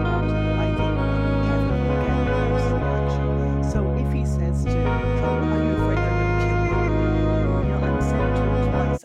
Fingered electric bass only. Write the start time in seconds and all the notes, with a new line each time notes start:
Already playing: G#1
0.78 G#1
1.70 C#2
2.07 C#2
2.26 G#1
2.81 C#2
3.75 C#2
4.67 G#1
5.04 G#1
5.23 D#2
5.78 G#1
6.71 G#1
7.63 C#2
8.00 C#2
8.19 G#1
8.74 C#2